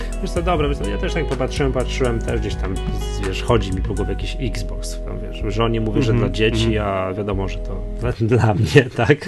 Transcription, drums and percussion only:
0.00 cross-stick loud
0.13 closed hi-hat medium
0.36 kick loud
0.36 closed hi-hat medium
0.60 kick medium
0.84 closed hi-hat medium
1.32 clap loud
1.32 closed hi-hat medium
1.56 kick medium
1.56 closed hi-hat medium
1.80 closed hi-hat medium
2.05 closed hi-hat medium
2.28 kick loud
2.28 closed hi-hat medium
2.52 kick medium
2.65 cross-stick loud
2.76 closed hi-hat medium
3.24 clap loud
3.24 closed hi-hat medium
3.48 kick medium
3.48 closed hi-hat medium
3.61 cross-stick loud
3.72 kick medium
3.72 closed hi-hat medium
3.85 cross-stick loud
3.97 closed hi-hat medium

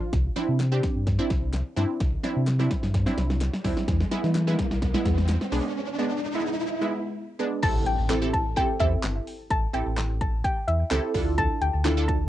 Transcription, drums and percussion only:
0.13 kick loud
0.13 snare medium
0.13 closed hi-hat medium
0.36 snare medium
0.36 closed hi-hat medium
0.60 snare medium
0.60 clap loud
0.60 closed hi-hat medium
0.83 kick loud
0.83 snare medium
0.83 closed hi-hat medium
1.07 kick medium
1.07 snare medium
1.07 closed hi-hat medium
1.30 kick loud
1.30 snare loud
1.30 closed hi-hat medium
1.53 snare medium
1.53 clap medium
1.53 closed hi-hat loud
1.77 snare loud
1.77 closed hi-hat medium
2.00 kick loud
2.00 snare loud
2.00 closed hi-hat loud
2.24 snare loud
2.24 closed hi-hat medium
2.47 snare medium
2.47 clap loud
2.47 closed hi-hat medium
2.60 snare loud
2.71 kick medium
2.71 snare loud
2.71 closed hi-hat medium
2.83 snare loud
2.94 kick medium
2.94 snare loud
2.94 closed hi-hat medium
3.06 snare loud
3.18 snare loud
3.18 closed hi-hat medium
3.30 snare loud
3.41 snare loud
3.41 clap medium
3.41 closed hi-hat loud
3.54 snare loud
3.65 kick loud
3.65 snare loud
3.65 open hi-hat medium
3.77 snare loud
3.88 kick loud
3.88 snare loud
3.88 closed hi-hat loud
4.00 snare loud
4.11 snare loud
4.11 closed hi-hat medium
4.24 snare loud
4.35 snare loud
4.35 clap medium
4.35 closed hi-hat medium
4.47 snare loud
4.59 kick loud
4.59 snare loud
4.59 closed hi-hat medium
4.71 snare loud
4.82 kick loud
4.82 snare loud
4.82 closed hi-hat medium
4.94 snare loud
5.05 kick loud
5.05 snare loud
5.05 closed hi-hat medium
5.18 snare loud
5.28 snare loud
5.28 clap medium
5.28 closed hi-hat loud
5.41 snare loud
5.52 open hi-hat medium
7.63 kick loud
7.63 closed hi-hat loud
7.63 crash loud
7.86 closed hi-hat medium
8.10 snare medium
8.10 clap loud
8.10 closed hi-hat medium
8.34 kick loud
8.34 closed hi-hat medium
8.57 kick loud
8.57 closed hi-hat medium
8.80 kick loud
8.80 closed hi-hat medium
9.03 snare loud
9.03 clap loud
9.03 clap medium
9.03 closed hi-hat loud
9.27 open hi-hat medium
9.51 kick loud
9.51 closed hi-hat loud
9.74 closed hi-hat medium
9.97 snare loud
9.97 clap loud
9.97 closed hi-hat medium
10.21 kick loud
10.21 closed hi-hat medium
10.44 kick medium
10.44 closed hi-hat medium
10.68 closed hi-hat medium
10.91 snare loud
10.91 clap loud
10.91 clap medium
10.91 closed hi-hat loud
11.15 kick loud
11.15 open hi-hat medium
11.38 kick loud
11.38 closed hi-hat loud
11.62 closed hi-hat medium
11.85 snare loud
11.85 clap loud
11.85 closed hi-hat medium
12.09 kick loud
12.09 closed hi-hat medium

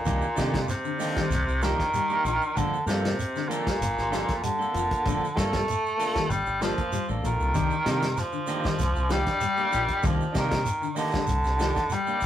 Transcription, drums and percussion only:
0.05 kick medium
0.05 closed hi-hat medium
0.05 shekere medium
0.21 shekere soft
0.37 kick medium
0.37 snare medium
0.37 closed hi-hat soft
0.37 shekere medium
0.54 kick medium
0.54 snare medium
0.54 closed hi-hat medium
0.54 shekere soft
0.68 snare soft
0.68 closed hi-hat medium
0.68 shekere medium
0.85 shekere soft
1.00 open hi-hat medium
1.00 shekere medium
1.16 kick medium
1.16 snare medium
1.16 closed hi-hat medium
1.16 shekere soft
1.31 snare soft
1.31 closed hi-hat medium
1.31 shekere medium
1.48 shekere soft
1.62 snare medium
1.62 closed hi-hat soft
1.62 shekere medium
1.80 kick medium
1.80 snare soft
1.80 closed hi-hat medium
1.80 shekere soft
1.94 closed hi-hat medium
1.94 shekere medium
2.10 shekere soft
2.25 closed hi-hat medium
2.25 shekere medium
2.41 shekere soft
2.57 kick medium
2.57 closed hi-hat medium
2.57 shekere medium
2.74 shekere soft
2.87 snare medium
2.87 closed hi-hat medium
2.87 shekere medium
3.05 snare medium
3.05 closed hi-hat medium
3.05 shekere soft
3.19 closed hi-hat medium
3.19 shekere medium
3.36 snare soft
3.36 shekere soft
3.51 closed hi-hat medium
3.51 shekere medium
3.67 kick medium
3.67 snare medium
3.67 closed hi-hat medium
3.67 shekere soft
3.82 closed hi-hat medium
3.82 shekere medium
3.98 snare soft
3.98 shekere soft
4.13 snare medium
4.13 closed hi-hat medium
4.13 shekere medium
4.28 kick medium
4.28 snare soft
4.28 closed hi-hat soft
4.28 shekere soft
4.43 closed hi-hat medium
4.43 shekere medium
4.61 shekere soft
4.74 closed hi-hat medium
4.74 shekere medium
4.91 kick medium
4.91 closed hi-hat soft
4.91 shekere soft
5.05 kick medium
5.05 closed hi-hat medium
5.05 shekere medium
5.24 shekere soft
5.37 kick medium
5.37 snare medium
5.37 closed hi-hat soft
5.37 shekere medium
5.53 kick medium
5.53 snare medium
5.53 closed hi-hat medium
5.53 shekere soft
5.68 closed hi-hat medium
5.68 shekere medium
5.86 shekere soft
5.99 open hi-hat medium
5.99 shekere medium
6.15 kick medium
6.15 snare medium
6.15 closed hi-hat soft
6.15 shekere soft
6.30 closed hi-hat medium
6.30 shekere medium
6.46 shekere soft
6.62 snare medium
6.62 closed hi-hat soft
6.62 shekere medium
6.78 kick medium
6.78 closed hi-hat soft
6.78 shekere soft
6.92 closed hi-hat medium
6.92 shekere medium
7.09 shekere soft
7.25 closed hi-hat soft
7.25 shekere medium
7.40 shekere soft
7.55 kick medium
7.55 closed hi-hat medium
7.55 shekere medium
7.71 shekere soft
7.86 snare medium
7.86 closed hi-hat medium
7.86 shekere medium
8.02 snare medium
8.02 closed hi-hat medium
8.02 shekere soft
8.17 snare soft
8.17 closed hi-hat medium
8.17 shekere medium
8.32 shekere soft
8.47 closed hi-hat soft
8.47 shekere medium
8.64 kick medium
8.64 snare medium
8.64 closed hi-hat medium
8.64 shekere soft
8.79 snare soft
8.79 closed hi-hat medium
8.79 shekere medium
8.96 shekere soft
9.10 snare medium
9.10 closed hi-hat medium
9.10 shekere medium
9.26 kick medium
9.26 snare soft
9.26 closed hi-hat soft
9.26 shekere soft
9.41 closed hi-hat medium
9.41 shekere medium
9.57 shekere soft
9.72 closed hi-hat medium
9.72 shekere medium
9.88 kick medium
9.88 closed hi-hat medium
9.88 shekere soft
10.03 kick medium
10.03 snare soft
10.03 closed hi-hat medium
10.03 shekere medium
10.20 shekere soft
10.35 kick medium
10.35 snare medium
10.35 closed hi-hat medium
10.35 shekere medium
10.51 kick medium
10.51 snare medium
10.51 closed hi-hat medium
10.51 shekere soft
10.65 closed hi-hat medium
10.65 shekere medium
10.83 shekere soft
10.96 open hi-hat medium
10.96 shekere medium
11.11 kick medium
11.11 snare medium
11.11 closed hi-hat medium
11.11 shekere soft
11.27 closed hi-hat medium
11.27 shekere medium
11.44 snare soft
11.44 shekere soft
11.59 snare medium
11.59 closed hi-hat soft
11.59 shekere medium
11.75 kick medium
11.75 snare soft
11.75 closed hi-hat soft
11.75 shekere soft
11.90 closed hi-hat medium
11.90 shekere medium
12.07 shekere soft
12.20 closed hi-hat medium
12.20 shekere medium

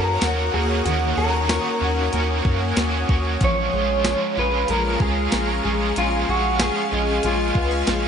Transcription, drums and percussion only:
0.21 snare loud
0.21 closed hi-hat medium
0.21 tambourine medium
0.86 closed hi-hat medium
1.49 snare loud
1.49 closed hi-hat medium
1.49 tambourine medium
2.13 closed hi-hat medium
2.45 kick loud
2.76 snare medium
2.76 closed hi-hat medium
2.76 tambourine medium
3.09 kick loud
3.41 kick loud
3.41 closed hi-hat medium
4.05 snare loud
4.05 closed hi-hat medium
4.05 tambourine medium
4.68 closed hi-hat medium
5.00 kick loud
5.32 snare medium
5.32 closed hi-hat medium
5.32 tambourine medium
5.96 closed hi-hat medium
6.60 snare loud
6.60 closed hi-hat medium
6.60 tambourine medium
7.23 closed hi-hat medium
7.55 kick medium
7.87 snare medium
7.87 closed hi-hat medium
7.87 tambourine medium

